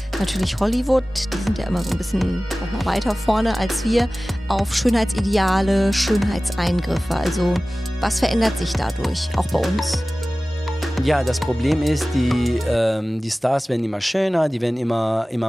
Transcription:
Already playing: G#1 G#3 B3 D#4 F#4 C#5 D#5
0.13 snare, closed hi-hat
0.17 closed hi-hat
0.21 closed hi-hat
0.25 closed hi-hat
0.28 closed hi-hat
0.32 A#4, closed hi-hat
0.36 closed hi-hat
0.39 kick, closed hi-hat
0.58 closed hi-hat
0.73 closed hi-hat
1.16 B4, closed hi-hat
1.32 snare, closed hi-hat
1.47 kick
1.77 closed hi-hat
1.79 closed hi-hat
1.82 closed hi-hat
1.84 closed hi-hat
1.87 closed hi-hat
1.89 kick, closed hi-hat
1.92 closed hi-hat
2.21 kick
2.51 snare, closed hi-hat
2.81 kick
2.96 closed hi-hat
3.10 closed hi-hat
3.55 closed hi-hat
3.70 snare, closed hi-hat
3.99 kick
4.14 closed hi-hat
4.29 B1 B3, kick, closed hi-hat
4.59 kick
4.74 closed hi-hat
4.86 F#4 D#5, closed hi-hat
5.18 kick
5.33 closed hi-hat
5.44 C#5
5.48 closed hi-hat
5.93 closed hi-hat
6.00 closed hi-hat
6.08 snare, closed hi-hat
6.15 closed hi-hat
6.22 kick
6.52 closed hi-hat
6.67 kick, closed hi-hat
6.96 kick
7.11 closed hi-hat
7.26 snare, closed hi-hat
7.56 kick
7.86 closed hi-hat
8.45 snare, closed hi-hat
8.75 kick
8.90 closed hi-hat
9.04 D#2 D#4, kick, closed hi-hat, percussion blips
9.12 A#4
9.34 kick
9.49 closed hi-hat
9.62 C#5, snare, closed hi-hat
9.79 percussion blips
9.92 B4, kick
10.08 closed hi-hat
10.22 A#4, closed hi-hat
10.66 A#4, percussion blips
10.77 F#5
10.83 snare, closed hi-hat
10.97 kick
11.11 G#4
11.27 closed hi-hat
11.41 A#4, kick, closed hi-hat, percussion blips
11.72 kick
11.87 closed hi-hat
12.00 F#4, snare, closed hi-hat
12.30 G#4, kick, percussion blips
12.46 closed hi-hat
12.59 A#4, closed hi-hat

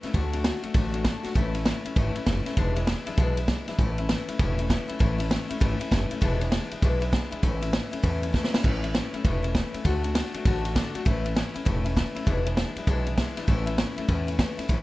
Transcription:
0.03 A3 C#4 E4, muted upright bass stroke, snare, ride
0.13 D2 D3 A3 D4 F#4, kick, ride
0.33 A3 D4 F#4, ride
0.43 D3 A3 D4 F#4, snare, ride
0.63 A3 D4 F#4, muted upright bass stroke, ride
0.74 A1 D3 A3 D4 F#4, kick, ride
0.93 A3 D4 F#4, ride
1.05 D3 A3 D4 F#4, kick, snare, ride
1.23 A3 D4 F#4, muted upright bass stroke, snare, ride
1.34 A1 A2 E3 A3 C#4 E4, kick, ride
1.54 A3 C#4 E4, ride
1.65 E3 A3 C#4 E4, snare, ride
1.85 A3 C#4 E4, muted upright bass stroke, ride
1.96 G#1 A2 E3 A3 C#4 E4, kick, ride
2.15 A3 C#4 E4, muted upright bass stroke, ride
2.26 F#1 E3 A3 C#4 E4, kick, snare, ride
2.45 A3 C#4 E4, snare, ride
2.57 E1 E2 B2 E3 G#3 D4 E4, kick, ride
2.76 E3 G#3 D4 E4, ride
2.87 E3 G#3 D4 E4, snare, ride
3.06 E3 G#3 D4 E4, muted upright bass stroke, ride
3.17 B1 E2 B2 E3 G#3 D4 E4, kick, ride
3.37 E3 G#3 D4 E4, ride
3.48 E3 G#3 D4 E4, kick, snare, ride
3.68 E3 G#3 D4 E4, muted upright bass stroke, snare, ride
3.78 A1 A2 E3 A3 C#4 E4, kick, ride
3.98 A3 C#4 E4, ride
4.09 E3 A3 C#4 E4, snare, ride
4.28 A3 C#4 E4, muted upright bass stroke, ride
4.39 E1 A2 E3 A3 C#4 E4, kick, ride
4.58 A3 C#4 E4, ride
4.69 E3 A3 C#4 E4, kick, snare, ride
4.88 A3 C#4 E4, muted upright bass stroke, ride
4.99 A1 A2 E3 A3 C#4 E4, kick, ride
5.18 A3 C#4 E4, ride
5.29 E3 A3 C#4 E4, snare, ride
5.49 A3 C#4 E4, muted upright bass stroke, ride
5.60 G#1 A2 E3 A3 C#4 E4, kick, ride
5.79 A3 C#4 E4, ride
5.91 F#1 E3 A3 C#4 E4, kick, snare, ride
6.10 A3 C#4 E4, muted upright bass stroke, ride
6.21 E1 E2 B2 E3 G#3 D4 E4, kick, ride
6.40 E3 G#3 D4 E4, ride
6.51 E3 G#3 D4 E4, snare, ride
6.71 E3 G#3 D4 E4, muted upright bass stroke, ride
6.82 B1 E2 B2 E3 G#3 D4 E4, kick, ride
7.01 E3 G#3 D4 E4, ride
7.11 E3 G#3 D4 E4, kick, snare, ride
7.31 E3 G#3 D4 E4, muted upright bass stroke, ride
7.43 A1 A2 E3 A3 C#4 E4, kick, ride
7.61 A3 C#4 E4, ride
7.72 E3 A3 C#4 E4, snare, ride
7.91 A3 C#4 E4, muted upright bass stroke, ride
8.03 E2 A2 E3 A3 C#4 E4, kick, ride
8.22 A3 C#4 E4, ride
8.32 E3 A3 C#4 E4, kick, snare
8.44 snare
8.52 A3 C#4 E4, muted upright bass stroke, snare
8.63 A1 A2 E3 A3 C#4 E4, kick, crash
8.83 A3 C#4 E4, ride
8.93 E3 A3 C#4 E4, snare, ride
9.13 A3 C#4 E4, muted upright bass stroke, ride
9.24 E1 A2 E3 A3 C#4 E4, kick, ride
9.43 A3 C#4 E4, ride
9.55 E3 A3 C#4 E4, kick, snare, ride
9.73 A3 C#4 E4, muted upright bass stroke, ride
9.84 D2 D3 A3 D4 F#4, kick, ride
10.03 A3 D4 F#4, ride
10.15 D3 A3 D4 F#4, snare, ride
10.34 A3 D4 F#4, muted upright bass stroke, ride
10.45 A1 D3 A3 D4 F#4, kick, ride
10.64 A3 D4 F#4, ride
10.75 D3 A3 D4 F#4, kick, snare, ride
10.94 A3 D4 F#4, muted upright bass stroke, ride
11.05 A1 A2 E3 A3 C#4 E4, kick, ride
11.24 A3 C#4 E4, ride
11.35 E3 A3 C#4 E4, snare, ride
11.54 A3 C#4 E4, muted upright bass stroke, ride
11.65 E1 A2 E3 A3 C#4 E4, kick, ride
11.84 A3 C#4 E4, ride
11.95 E3 A3 C#4 E4, kick, snare, ride
12.15 A3 C#4 E4, muted upright bass stroke, ride
12.26 E1 E2 B2 E3 G#3 D4 E4, kick, ride
12.45 E3 G#3 D4 E4, ride
12.57 E3 G#3 D4 E4, snare, ride
12.76 E3 G#3 D4 E4, muted upright bass stroke, ride
12.87 B1 E2 B2 E3 G#3 D4 E4, kick, ride
13.06 E3 G#3 D4 E4, ride
13.17 E3 G#3 D4 E4, kick, snare, ride
13.36 E3 G#3 D4 E4, muted upright bass stroke, snare, ride
13.47 A1 A2 E3 A3 C#4 E4, kick, ride
13.66 A3 C#4 E4, ride
13.77 E3 A3 C#4 E4, snare, ride
13.97 A3 C#4 E4, muted upright bass stroke, ride
14.08 E2 A2 E3 A3 C#4 E4, kick, ride
14.27 A3 C#4 E4, ride
14.38 E3 A3 C#4 E4, kick, snare, ride
14.57 A3 C#4 E4, muted upright bass stroke, snare, ride
14.68 A1 A2 E3 A3 C#4 E4, kick, ride

